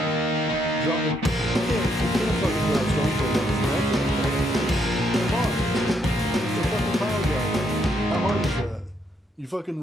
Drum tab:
CC |--------|x-------|--------|-------x|
HH |--------|--o-o-o-|o-o-o-o-|o-o-o-o-|
SD |--------|--o---o-|--o---o-|--o---o-|
T2 |--------|--------|--------|--------|
FT |--------|--------|--------|--------|
BD |--------|o--ooo-o|o--ooo-o|o--ooo-o|

CC |--------|--------|--------|x-------|
HH |--o-o---|oooooooo|oooo----|--------|
SD |--o---oo|--o---o-|--o-o---|--------|
T2 |--------|--------|------o-|--------|
FT |--------|--------|-------o|--------|
BD |---ooo--|o---oo--|o---o---|o-------|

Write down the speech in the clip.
one. Dropping can't you can't fucking drop Stone Cold on his neck like that, man. Come on, it's a fucking pile driver. How hard is that? You fucking